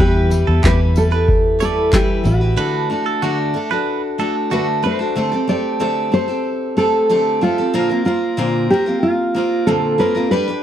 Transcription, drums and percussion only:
0.31 tambourine
0.64 kick, clap
0.96 tambourine
1.28 kick
1.60 tambourine
1.93 kick, clap
2.25 tambourine

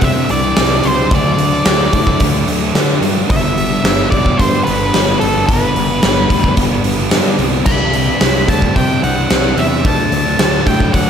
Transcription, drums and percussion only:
0.01 kick, open hi-hat
0.29 open hi-hat
0.56 snare, open hi-hat
0.84 open hi-hat
1.11 kick, open hi-hat
1.38 open hi-hat
1.65 snare, open hi-hat
1.93 kick, open hi-hat
2.07 kick
2.20 kick, open hi-hat
2.48 open hi-hat
2.75 snare, open hi-hat
3.03 open hi-hat
3.30 kick, open hi-hat
3.58 open hi-hat
3.85 snare, open hi-hat
4.12 kick, open hi-hat
4.26 kick
4.39 kick, open hi-hat
4.67 open hi-hat
4.94 snare, open hi-hat
5.21 open hi-hat
5.49 kick, open hi-hat
5.76 open hi-hat
6.03 snare, open hi-hat
6.30 kick, open hi-hat
6.44 kick
6.57 kick, open hi-hat
6.84 open hi-hat
7.11 snare, open hi-hat
7.39 open hi-hat
7.66 kick, crash
7.93 open hi-hat
8.21 snare, open hi-hat
8.48 kick, open hi-hat
8.62 kick
8.76 kick, open hi-hat
9.04 open hi-hat
9.30 snare, open hi-hat
9.58 open hi-hat
9.85 kick, open hi-hat
10.12 open hi-hat
10.39 snare, open hi-hat
10.66 kick, open hi-hat
10.80 kick
10.94 kick, open hi-hat

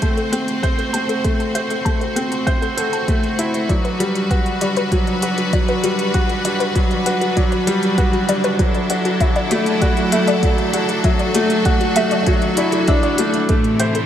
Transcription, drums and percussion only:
0.02 kick, closed hi-hat
0.17 closed hi-hat
0.33 closed hi-hat
0.48 closed hi-hat
0.63 kick, closed hi-hat
0.79 closed hi-hat
0.94 closed hi-hat
1.09 closed hi-hat
1.25 kick, closed hi-hat
1.40 closed hi-hat
1.55 closed hi-hat
1.70 closed hi-hat
1.86 kick, closed hi-hat
2.01 closed hi-hat
2.16 closed hi-hat
2.32 closed hi-hat
2.47 kick, closed hi-hat
2.62 closed hi-hat
2.78 closed hi-hat
2.93 closed hi-hat
3.08 kick, closed hi-hat
3.23 closed hi-hat
3.39 closed hi-hat
3.54 closed hi-hat
3.69 kick, closed hi-hat
3.85 closed hi-hat
4.00 closed hi-hat
4.15 closed hi-hat
4.31 kick, closed hi-hat
4.46 closed hi-hat
4.61 closed hi-hat
4.77 closed hi-hat
4.92 kick, closed hi-hat
5.07 closed hi-hat
5.22 closed hi-hat
5.38 closed hi-hat
5.53 kick, closed hi-hat
5.68 closed hi-hat
5.84 closed hi-hat
5.99 closed hi-hat
6.14 kick, closed hi-hat
6.29 closed hi-hat
6.45 closed hi-hat
6.60 closed hi-hat
6.76 kick, closed hi-hat
6.91 closed hi-hat
7.06 closed hi-hat
7.21 closed hi-hat
7.37 kick, closed hi-hat
7.52 closed hi-hat
7.67 closed hi-hat
7.83 closed hi-hat
7.98 kick, closed hi-hat
8.13 closed hi-hat
8.29 closed hi-hat
8.44 closed hi-hat
8.59 kick, closed hi-hat
8.75 closed hi-hat
8.90 closed hi-hat
9.05 closed hi-hat
9.20 kick, closed hi-hat
9.36 closed hi-hat
9.51 closed hi-hat
9.66 closed hi-hat
9.82 kick, closed hi-hat
9.97 closed hi-hat
10.12 closed hi-hat
10.28 closed hi-hat
10.43 kick, closed hi-hat
10.58 closed hi-hat
10.73 closed hi-hat
10.89 closed hi-hat
11.04 kick, closed hi-hat
11.19 closed hi-hat
11.35 closed hi-hat
11.50 closed hi-hat
11.65 kick, closed hi-hat
11.81 closed hi-hat
11.96 closed hi-hat
12.11 closed hi-hat
12.27 kick, closed hi-hat
12.42 closed hi-hat
12.57 closed hi-hat
12.72 closed hi-hat
12.88 kick, closed hi-hat
13.03 closed hi-hat
13.18 closed hi-hat
13.34 closed hi-hat
13.49 kick, closed hi-hat
13.64 closed hi-hat
13.80 closed hi-hat
13.95 closed hi-hat

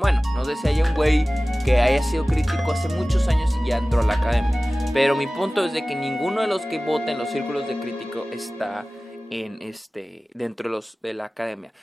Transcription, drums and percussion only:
0.04 kick, closed hi-hat
0.24 closed hi-hat
0.44 closed hi-hat
0.65 kick, closed hi-hat, open hi-hat
0.75 kick, closed hi-hat
0.85 clap, closed hi-hat
0.96 cross-stick
1.06 kick, closed hi-hat
1.26 closed hi-hat
1.36 closed hi-hat
1.47 closed hi-hat
1.53 closed hi-hat
1.60 closed hi-hat
1.67 kick, closed hi-hat
1.87 closed hi-hat
1.98 closed hi-hat
2.08 closed hi-hat
2.28 kick, closed hi-hat
2.33 closed hi-hat
2.38 closed hi-hat
2.44 closed hi-hat
2.49 clap, closed hi-hat
2.59 cross-stick
2.69 closed hi-hat
2.76 closed hi-hat
2.83 closed hi-hat
2.90 closed hi-hat
3.10 kick, closed hi-hat
3.30 kick, closed hi-hat
3.50 closed hi-hat
3.71 closed hi-hat
3.92 kick, closed hi-hat, open hi-hat
4.02 kick, closed hi-hat
4.12 clap, closed hi-hat
4.22 cross-stick
4.32 kick, closed hi-hat
4.53 closed hi-hat
4.63 closed hi-hat
4.73 closed hi-hat
4.80 closed hi-hat
4.87 closed hi-hat

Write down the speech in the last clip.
Bueno, no sé si hay un güey que haya sido crítico hace muchos años y ya entró a la academia. Pero mi punto es de que ninguno de los que voten en los círculos de crítico está en este dentro de los de la academia.